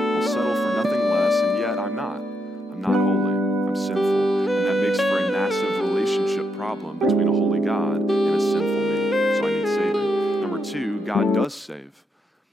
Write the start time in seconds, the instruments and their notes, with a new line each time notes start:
Already playing: synth keys A3 B3 D4 F#4 B4, alto saxophone A4
0.27 alto saxophone D5
0.33 alto saxophone C#5
0.85 alto saxophone D5
2.87 synth keys G3 B3 D4
2.93 synth keys B4 F#5
3.96 alto saxophone G4
4.47 alto saxophone B4
4.99 alto saxophone C#5
5.29 alto saxophone B4
5.51 alto saxophone A4
5.81 alto saxophone G4
7.01 synth keys C4 D4 G4
7.06 synth keys G#3 E4
8.09 alto saxophone G4
8.61 alto saxophone A#4
9.12 alto saxophone C5
9.42 alto saxophone A#4
9.64 alto saxophone G#4
9.94 alto saxophone G4
11.15 synth keys G3 A3 C#4
11.20 synth keys E4 A4